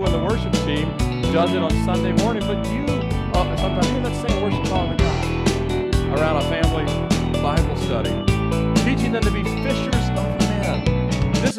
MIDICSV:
0, 0, Header, 1, 5, 480
1, 0, Start_track
1, 0, Tempo, 469851
1, 61, Time_signature, 7, 3, 24, 8
1, 11758, End_track
2, 0, Start_track
2, 0, Title_t, "Clean electric guitar"
2, 0, Program_c, 0, 27
2, 70, Note_on_c, 0, 74, 93
2, 311, Note_off_c, 0, 74, 0
2, 311, Note_on_c, 0, 76, 69
2, 543, Note_off_c, 0, 76, 0
2, 547, Note_on_c, 0, 71, 75
2, 790, Note_off_c, 0, 71, 0
2, 790, Note_on_c, 0, 74, 68
2, 1027, Note_off_c, 0, 74, 0
2, 1027, Note_on_c, 0, 73, 73
2, 1260, Note_off_c, 0, 73, 0
2, 1264, Note_on_c, 0, 71, 71
2, 1489, Note_off_c, 0, 71, 0
2, 1493, Note_on_c, 0, 76, 68
2, 1734, Note_off_c, 0, 76, 0
2, 1735, Note_on_c, 0, 69, 85
2, 1975, Note_off_c, 0, 69, 0
2, 1977, Note_on_c, 0, 71, 64
2, 2224, Note_off_c, 0, 71, 0
2, 2224, Note_on_c, 0, 73, 77
2, 2457, Note_off_c, 0, 73, 0
2, 2461, Note_on_c, 0, 74, 70
2, 2704, Note_off_c, 0, 74, 0
2, 2704, Note_on_c, 0, 73, 74
2, 2940, Note_off_c, 0, 73, 0
2, 2944, Note_on_c, 0, 71, 68
2, 3183, Note_off_c, 0, 71, 0
2, 3183, Note_on_c, 0, 69, 66
2, 3419, Note_off_c, 0, 69, 0
2, 3421, Note_on_c, 0, 74, 87
2, 3656, Note_off_c, 0, 74, 0
2, 3660, Note_on_c, 0, 76, 67
2, 3897, Note_off_c, 0, 76, 0
2, 3901, Note_on_c, 0, 71, 76
2, 4144, Note_off_c, 0, 71, 0
2, 4144, Note_on_c, 0, 74, 69
2, 4377, Note_off_c, 0, 74, 0
2, 4381, Note_on_c, 0, 73, 66
2, 4630, Note_off_c, 0, 73, 0
2, 4630, Note_on_c, 0, 71, 68
2, 4856, Note_off_c, 0, 71, 0
2, 4860, Note_on_c, 0, 76, 65
2, 5098, Note_off_c, 0, 76, 0
2, 5104, Note_on_c, 0, 67, 93
2, 5343, Note_off_c, 0, 67, 0
2, 5343, Note_on_c, 0, 71, 71
2, 5580, Note_off_c, 0, 71, 0
2, 5580, Note_on_c, 0, 67, 79
2, 5816, Note_off_c, 0, 67, 0
2, 5821, Note_on_c, 0, 66, 71
2, 6053, Note_off_c, 0, 66, 0
2, 6057, Note_on_c, 0, 67, 71
2, 6295, Note_on_c, 0, 71, 69
2, 6297, Note_off_c, 0, 67, 0
2, 6536, Note_off_c, 0, 71, 0
2, 6540, Note_on_c, 0, 74, 69
2, 6773, Note_off_c, 0, 74, 0
2, 6777, Note_on_c, 0, 78, 96
2, 7016, Note_off_c, 0, 78, 0
2, 7020, Note_on_c, 0, 74, 72
2, 7259, Note_off_c, 0, 74, 0
2, 7259, Note_on_c, 0, 78, 78
2, 7497, Note_off_c, 0, 78, 0
2, 7501, Note_on_c, 0, 74, 79
2, 7734, Note_off_c, 0, 74, 0
2, 7734, Note_on_c, 0, 71, 82
2, 7976, Note_off_c, 0, 71, 0
2, 7976, Note_on_c, 0, 73, 72
2, 8217, Note_off_c, 0, 73, 0
2, 8223, Note_on_c, 0, 74, 75
2, 8454, Note_on_c, 0, 67, 90
2, 8460, Note_off_c, 0, 74, 0
2, 8696, Note_off_c, 0, 67, 0
2, 8699, Note_on_c, 0, 71, 71
2, 8938, Note_off_c, 0, 71, 0
2, 8941, Note_on_c, 0, 67, 82
2, 9177, Note_off_c, 0, 67, 0
2, 9177, Note_on_c, 0, 66, 75
2, 9424, Note_off_c, 0, 66, 0
2, 9424, Note_on_c, 0, 67, 82
2, 9660, Note_off_c, 0, 67, 0
2, 9664, Note_on_c, 0, 69, 71
2, 9901, Note_off_c, 0, 69, 0
2, 9906, Note_on_c, 0, 73, 74
2, 10139, Note_off_c, 0, 73, 0
2, 10143, Note_on_c, 0, 78, 94
2, 10380, Note_off_c, 0, 78, 0
2, 10382, Note_on_c, 0, 74, 71
2, 10620, Note_off_c, 0, 74, 0
2, 10620, Note_on_c, 0, 78, 86
2, 10859, Note_off_c, 0, 78, 0
2, 10863, Note_on_c, 0, 74, 74
2, 11098, Note_off_c, 0, 74, 0
2, 11102, Note_on_c, 0, 71, 75
2, 11345, Note_off_c, 0, 71, 0
2, 11345, Note_on_c, 0, 73, 70
2, 11583, Note_off_c, 0, 73, 0
2, 11583, Note_on_c, 0, 74, 73
2, 11758, Note_off_c, 0, 74, 0
2, 11758, End_track
3, 0, Start_track
3, 0, Title_t, "Clean electric guitar"
3, 0, Program_c, 1, 27
3, 0, Note_on_c, 1, 50, 58
3, 0, Note_on_c, 1, 64, 58
3, 71, Note_on_c, 1, 47, 66
3, 296, Note_off_c, 1, 50, 0
3, 305, Note_off_c, 1, 47, 0
3, 309, Note_on_c, 1, 50, 56
3, 545, Note_on_c, 1, 57, 57
3, 765, Note_off_c, 1, 50, 0
3, 777, Note_on_c, 1, 50, 56
3, 1014, Note_on_c, 1, 59, 56
3, 1145, Note_off_c, 1, 59, 0
3, 1145, Note_on_c, 1, 61, 47
3, 1250, Note_off_c, 1, 64, 0
3, 1262, Note_on_c, 1, 64, 54
3, 1506, Note_off_c, 1, 57, 0
3, 1510, Note_on_c, 1, 57, 55
3, 1736, Note_off_c, 1, 50, 0
3, 1740, Note_off_c, 1, 61, 0
3, 1742, Note_on_c, 1, 45, 73
3, 1987, Note_on_c, 1, 52, 56
3, 2227, Note_off_c, 1, 57, 0
3, 2232, Note_on_c, 1, 55, 59
3, 2448, Note_off_c, 1, 52, 0
3, 2461, Note_on_c, 1, 52, 53
3, 2700, Note_on_c, 1, 59, 59
3, 2935, Note_off_c, 1, 64, 0
3, 2947, Note_on_c, 1, 64, 57
3, 3079, Note_off_c, 1, 64, 0
3, 3079, Note_on_c, 1, 67, 45
3, 3199, Note_off_c, 1, 55, 0
3, 3203, Note_on_c, 1, 55, 56
3, 3389, Note_off_c, 1, 52, 0
3, 3418, Note_off_c, 1, 45, 0
3, 3427, Note_off_c, 1, 67, 0
3, 3430, Note_on_c, 1, 50, 59
3, 3437, Note_off_c, 1, 55, 0
3, 3439, Note_off_c, 1, 59, 0
3, 3441, Note_on_c, 1, 59, 48
3, 3443, Note_on_c, 1, 62, 58
3, 3450, Note_on_c, 1, 66, 56
3, 3649, Note_off_c, 1, 50, 0
3, 3662, Note_on_c, 1, 50, 58
3, 3906, Note_off_c, 1, 59, 0
3, 3918, Note_on_c, 1, 59, 57
3, 4136, Note_off_c, 1, 50, 0
3, 4148, Note_on_c, 1, 50, 54
3, 4372, Note_off_c, 1, 62, 0
3, 4384, Note_on_c, 1, 62, 53
3, 4610, Note_off_c, 1, 66, 0
3, 4614, Note_on_c, 1, 64, 57
3, 4738, Note_off_c, 1, 64, 0
3, 4738, Note_on_c, 1, 66, 45
3, 4841, Note_off_c, 1, 59, 0
3, 4853, Note_on_c, 1, 59, 54
3, 5066, Note_off_c, 1, 59, 0
3, 5071, Note_off_c, 1, 62, 0
3, 5087, Note_on_c, 1, 40, 72
3, 5089, Note_off_c, 1, 50, 0
3, 5093, Note_on_c, 1, 52, 57
3, 5097, Note_off_c, 1, 66, 0
3, 5106, Note_on_c, 1, 55, 60
3, 5109, Note_on_c, 1, 62, 61
3, 5119, Note_on_c, 1, 66, 56
3, 5329, Note_off_c, 1, 52, 0
3, 5333, Note_on_c, 1, 52, 62
3, 5570, Note_off_c, 1, 55, 0
3, 5574, Note_on_c, 1, 55, 66
3, 5818, Note_off_c, 1, 62, 0
3, 5822, Note_on_c, 1, 62, 55
3, 6052, Note_off_c, 1, 66, 0
3, 6064, Note_on_c, 1, 66, 56
3, 6290, Note_off_c, 1, 62, 0
3, 6302, Note_on_c, 1, 62, 56
3, 6525, Note_off_c, 1, 52, 0
3, 6530, Note_on_c, 1, 52, 64
3, 6748, Note_off_c, 1, 40, 0
3, 6751, Note_off_c, 1, 62, 0
3, 6752, Note_off_c, 1, 66, 0
3, 6760, Note_on_c, 1, 40, 68
3, 6772, Note_on_c, 1, 66, 69
3, 6802, Note_off_c, 1, 52, 0
3, 7015, Note_on_c, 1, 52, 60
3, 7258, Note_off_c, 1, 55, 0
3, 7262, Note_on_c, 1, 55, 58
3, 7507, Note_on_c, 1, 62, 56
3, 7729, Note_off_c, 1, 40, 0
3, 7742, Note_on_c, 1, 40, 63
3, 7975, Note_off_c, 1, 40, 0
3, 7979, Note_on_c, 1, 42, 67
3, 8218, Note_off_c, 1, 42, 0
3, 8228, Note_on_c, 1, 43, 65
3, 8426, Note_off_c, 1, 66, 0
3, 8428, Note_off_c, 1, 52, 0
3, 8433, Note_off_c, 1, 62, 0
3, 8462, Note_off_c, 1, 43, 0
3, 8466, Note_on_c, 1, 45, 67
3, 8471, Note_on_c, 1, 67, 67
3, 8711, Note_on_c, 1, 52, 65
3, 8940, Note_off_c, 1, 55, 0
3, 8955, Note_on_c, 1, 55, 66
3, 9193, Note_on_c, 1, 61, 56
3, 9414, Note_off_c, 1, 67, 0
3, 9426, Note_on_c, 1, 67, 64
3, 9650, Note_off_c, 1, 61, 0
3, 9654, Note_on_c, 1, 59, 56
3, 9778, Note_off_c, 1, 59, 0
3, 9778, Note_on_c, 1, 61, 49
3, 9880, Note_off_c, 1, 52, 0
3, 9893, Note_on_c, 1, 52, 61
3, 10106, Note_off_c, 1, 52, 0
3, 10113, Note_off_c, 1, 67, 0
3, 10130, Note_off_c, 1, 45, 0
3, 10134, Note_on_c, 1, 47, 71
3, 10138, Note_off_c, 1, 61, 0
3, 10139, Note_on_c, 1, 50, 50
3, 10143, Note_off_c, 1, 55, 0
3, 10147, Note_on_c, 1, 57, 61
3, 10156, Note_on_c, 1, 62, 55
3, 10164, Note_on_c, 1, 66, 65
3, 10352, Note_off_c, 1, 50, 0
3, 10365, Note_on_c, 1, 50, 63
3, 10376, Note_off_c, 1, 47, 0
3, 10603, Note_off_c, 1, 57, 0
3, 10615, Note_on_c, 1, 57, 62
3, 10845, Note_off_c, 1, 62, 0
3, 10849, Note_on_c, 1, 59, 60
3, 10973, Note_off_c, 1, 59, 0
3, 10973, Note_on_c, 1, 62, 51
3, 11092, Note_on_c, 1, 47, 61
3, 11326, Note_off_c, 1, 47, 0
3, 11330, Note_on_c, 1, 49, 64
3, 11560, Note_off_c, 1, 50, 0
3, 11572, Note_on_c, 1, 50, 62
3, 11573, Note_off_c, 1, 49, 0
3, 11758, Note_off_c, 1, 50, 0
3, 11758, Note_off_c, 1, 57, 0
3, 11758, Note_off_c, 1, 62, 0
3, 11758, Note_off_c, 1, 66, 0
3, 11758, End_track
4, 0, Start_track
4, 0, Title_t, "Fingered electric bass"
4, 0, Program_c, 2, 33
4, 70, Note_on_c, 2, 38, 81
4, 267, Note_off_c, 2, 38, 0
4, 306, Note_on_c, 2, 35, 81
4, 906, Note_off_c, 2, 35, 0
4, 1023, Note_on_c, 2, 47, 77
4, 1261, Note_on_c, 2, 42, 70
4, 1276, Note_off_c, 2, 47, 0
4, 1661, Note_off_c, 2, 42, 0
4, 1742, Note_on_c, 2, 33, 86
4, 2343, Note_off_c, 2, 33, 0
4, 2462, Note_on_c, 2, 33, 78
4, 2862, Note_off_c, 2, 33, 0
4, 2939, Note_on_c, 2, 33, 77
4, 3139, Note_off_c, 2, 33, 0
4, 3174, Note_on_c, 2, 30, 81
4, 3376, Note_off_c, 2, 30, 0
4, 3418, Note_on_c, 2, 31, 84
4, 3618, Note_off_c, 2, 31, 0
4, 3661, Note_on_c, 2, 31, 78
4, 4262, Note_off_c, 2, 31, 0
4, 4381, Note_on_c, 2, 43, 77
4, 4616, Note_on_c, 2, 30, 71
4, 4631, Note_off_c, 2, 43, 0
4, 5018, Note_off_c, 2, 30, 0
4, 5099, Note_on_c, 2, 28, 99
4, 5903, Note_off_c, 2, 28, 0
4, 6056, Note_on_c, 2, 28, 88
4, 6660, Note_off_c, 2, 28, 0
4, 6776, Note_on_c, 2, 28, 95
4, 7179, Note_off_c, 2, 28, 0
4, 7257, Note_on_c, 2, 28, 82
4, 7659, Note_off_c, 2, 28, 0
4, 7741, Note_on_c, 2, 28, 81
4, 8343, Note_off_c, 2, 28, 0
4, 8457, Note_on_c, 2, 33, 101
4, 9262, Note_off_c, 2, 33, 0
4, 9427, Note_on_c, 2, 33, 88
4, 10026, Note_off_c, 2, 33, 0
4, 10144, Note_on_c, 2, 35, 87
4, 10543, Note_off_c, 2, 35, 0
4, 10611, Note_on_c, 2, 35, 85
4, 11016, Note_off_c, 2, 35, 0
4, 11102, Note_on_c, 2, 35, 82
4, 11703, Note_off_c, 2, 35, 0
4, 11758, End_track
5, 0, Start_track
5, 0, Title_t, "Drums"
5, 63, Note_on_c, 9, 42, 70
5, 66, Note_on_c, 9, 36, 93
5, 165, Note_off_c, 9, 42, 0
5, 168, Note_off_c, 9, 36, 0
5, 300, Note_on_c, 9, 42, 58
5, 305, Note_on_c, 9, 36, 61
5, 403, Note_off_c, 9, 42, 0
5, 407, Note_off_c, 9, 36, 0
5, 542, Note_on_c, 9, 42, 79
5, 546, Note_on_c, 9, 38, 88
5, 645, Note_off_c, 9, 42, 0
5, 649, Note_off_c, 9, 38, 0
5, 779, Note_on_c, 9, 42, 53
5, 881, Note_off_c, 9, 42, 0
5, 1012, Note_on_c, 9, 42, 83
5, 1020, Note_on_c, 9, 36, 94
5, 1114, Note_off_c, 9, 42, 0
5, 1122, Note_off_c, 9, 36, 0
5, 1260, Note_on_c, 9, 36, 59
5, 1260, Note_on_c, 9, 42, 53
5, 1264, Note_on_c, 9, 38, 30
5, 1362, Note_off_c, 9, 36, 0
5, 1362, Note_off_c, 9, 42, 0
5, 1366, Note_off_c, 9, 38, 0
5, 1496, Note_on_c, 9, 42, 62
5, 1598, Note_off_c, 9, 42, 0
5, 1735, Note_on_c, 9, 42, 77
5, 1738, Note_on_c, 9, 36, 92
5, 1837, Note_off_c, 9, 42, 0
5, 1841, Note_off_c, 9, 36, 0
5, 1985, Note_on_c, 9, 42, 58
5, 1989, Note_on_c, 9, 38, 31
5, 2088, Note_off_c, 9, 42, 0
5, 2092, Note_off_c, 9, 38, 0
5, 2218, Note_on_c, 9, 42, 72
5, 2222, Note_on_c, 9, 38, 91
5, 2321, Note_off_c, 9, 42, 0
5, 2325, Note_off_c, 9, 38, 0
5, 2463, Note_on_c, 9, 42, 54
5, 2565, Note_off_c, 9, 42, 0
5, 2699, Note_on_c, 9, 42, 76
5, 2801, Note_off_c, 9, 42, 0
5, 2936, Note_on_c, 9, 42, 49
5, 2938, Note_on_c, 9, 36, 60
5, 2940, Note_on_c, 9, 38, 26
5, 3038, Note_off_c, 9, 42, 0
5, 3040, Note_off_c, 9, 36, 0
5, 3043, Note_off_c, 9, 38, 0
5, 3172, Note_on_c, 9, 42, 52
5, 3176, Note_on_c, 9, 36, 64
5, 3274, Note_off_c, 9, 42, 0
5, 3278, Note_off_c, 9, 36, 0
5, 3410, Note_on_c, 9, 42, 72
5, 3417, Note_on_c, 9, 36, 94
5, 3512, Note_off_c, 9, 42, 0
5, 3519, Note_off_c, 9, 36, 0
5, 3654, Note_on_c, 9, 42, 53
5, 3658, Note_on_c, 9, 36, 60
5, 3756, Note_off_c, 9, 42, 0
5, 3760, Note_off_c, 9, 36, 0
5, 3898, Note_on_c, 9, 42, 67
5, 3902, Note_on_c, 9, 38, 96
5, 4000, Note_off_c, 9, 42, 0
5, 4004, Note_off_c, 9, 38, 0
5, 4135, Note_on_c, 9, 42, 53
5, 4237, Note_off_c, 9, 42, 0
5, 4378, Note_on_c, 9, 36, 89
5, 4384, Note_on_c, 9, 38, 50
5, 4480, Note_off_c, 9, 36, 0
5, 4486, Note_off_c, 9, 38, 0
5, 4619, Note_on_c, 9, 47, 61
5, 4721, Note_off_c, 9, 47, 0
5, 4744, Note_on_c, 9, 38, 68
5, 4846, Note_off_c, 9, 38, 0
5, 4857, Note_on_c, 9, 43, 79
5, 4959, Note_off_c, 9, 43, 0
5, 5097, Note_on_c, 9, 36, 103
5, 5098, Note_on_c, 9, 49, 109
5, 5199, Note_off_c, 9, 36, 0
5, 5201, Note_off_c, 9, 49, 0
5, 5339, Note_on_c, 9, 42, 64
5, 5441, Note_off_c, 9, 42, 0
5, 5579, Note_on_c, 9, 42, 92
5, 5583, Note_on_c, 9, 38, 107
5, 5681, Note_off_c, 9, 42, 0
5, 5685, Note_off_c, 9, 38, 0
5, 5815, Note_on_c, 9, 42, 62
5, 5917, Note_off_c, 9, 42, 0
5, 6055, Note_on_c, 9, 36, 96
5, 6055, Note_on_c, 9, 42, 91
5, 6157, Note_off_c, 9, 42, 0
5, 6158, Note_off_c, 9, 36, 0
5, 6300, Note_on_c, 9, 42, 59
5, 6402, Note_off_c, 9, 42, 0
5, 6545, Note_on_c, 9, 42, 68
5, 6647, Note_off_c, 9, 42, 0
5, 6779, Note_on_c, 9, 36, 109
5, 6781, Note_on_c, 9, 42, 88
5, 6881, Note_off_c, 9, 36, 0
5, 6883, Note_off_c, 9, 42, 0
5, 7025, Note_on_c, 9, 42, 64
5, 7029, Note_on_c, 9, 38, 35
5, 7127, Note_off_c, 9, 42, 0
5, 7131, Note_off_c, 9, 38, 0
5, 7257, Note_on_c, 9, 42, 78
5, 7261, Note_on_c, 9, 38, 106
5, 7359, Note_off_c, 9, 42, 0
5, 7363, Note_off_c, 9, 38, 0
5, 7497, Note_on_c, 9, 42, 58
5, 7599, Note_off_c, 9, 42, 0
5, 7731, Note_on_c, 9, 42, 86
5, 7737, Note_on_c, 9, 36, 107
5, 7833, Note_off_c, 9, 42, 0
5, 7839, Note_off_c, 9, 36, 0
5, 7980, Note_on_c, 9, 42, 60
5, 7984, Note_on_c, 9, 38, 30
5, 8082, Note_off_c, 9, 42, 0
5, 8086, Note_off_c, 9, 38, 0
5, 8222, Note_on_c, 9, 42, 69
5, 8325, Note_off_c, 9, 42, 0
5, 8459, Note_on_c, 9, 36, 105
5, 8459, Note_on_c, 9, 42, 91
5, 8561, Note_off_c, 9, 36, 0
5, 8561, Note_off_c, 9, 42, 0
5, 8704, Note_on_c, 9, 42, 63
5, 8806, Note_off_c, 9, 42, 0
5, 8946, Note_on_c, 9, 42, 88
5, 8950, Note_on_c, 9, 38, 111
5, 9048, Note_off_c, 9, 42, 0
5, 9052, Note_off_c, 9, 38, 0
5, 9191, Note_on_c, 9, 42, 67
5, 9293, Note_off_c, 9, 42, 0
5, 9423, Note_on_c, 9, 36, 101
5, 9428, Note_on_c, 9, 42, 86
5, 9525, Note_off_c, 9, 36, 0
5, 9530, Note_off_c, 9, 42, 0
5, 9675, Note_on_c, 9, 42, 63
5, 9777, Note_off_c, 9, 42, 0
5, 9908, Note_on_c, 9, 42, 68
5, 10010, Note_off_c, 9, 42, 0
5, 10142, Note_on_c, 9, 36, 104
5, 10146, Note_on_c, 9, 42, 88
5, 10244, Note_off_c, 9, 36, 0
5, 10248, Note_off_c, 9, 42, 0
5, 10384, Note_on_c, 9, 42, 61
5, 10486, Note_off_c, 9, 42, 0
5, 10625, Note_on_c, 9, 42, 89
5, 10630, Note_on_c, 9, 38, 105
5, 10728, Note_off_c, 9, 42, 0
5, 10732, Note_off_c, 9, 38, 0
5, 10862, Note_on_c, 9, 42, 62
5, 10964, Note_off_c, 9, 42, 0
5, 11099, Note_on_c, 9, 36, 102
5, 11101, Note_on_c, 9, 48, 60
5, 11201, Note_off_c, 9, 36, 0
5, 11203, Note_off_c, 9, 48, 0
5, 11348, Note_on_c, 9, 38, 64
5, 11450, Note_off_c, 9, 38, 0
5, 11460, Note_on_c, 9, 36, 71
5, 11562, Note_off_c, 9, 36, 0
5, 11584, Note_on_c, 9, 38, 92
5, 11686, Note_off_c, 9, 38, 0
5, 11700, Note_on_c, 9, 38, 87
5, 11758, Note_off_c, 9, 38, 0
5, 11758, End_track
0, 0, End_of_file